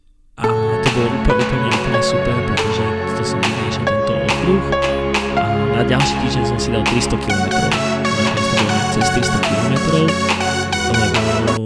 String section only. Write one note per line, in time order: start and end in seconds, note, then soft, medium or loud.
0.44 3.83 F#2 medium
0.44 10.68 C#3 medium
0.44 3.83 A3 medium
0.44 3.83 F#4 medium
0.44 3.83 C#5 medium
3.87 7.26 C#2 medium
3.87 7.26 G#3 medium
3.87 7.26 F4 medium
3.87 7.26 G#4 medium
7.30 10.69 F#2 medium
7.30 10.69 A3 medium
7.30 11.57 F#4 medium
7.30 10.69 C#5 medium
10.72 11.57 E2 medium
10.72 11.57 E3 medium
10.72 11.57 G#3 medium
10.72 11.57 B4 medium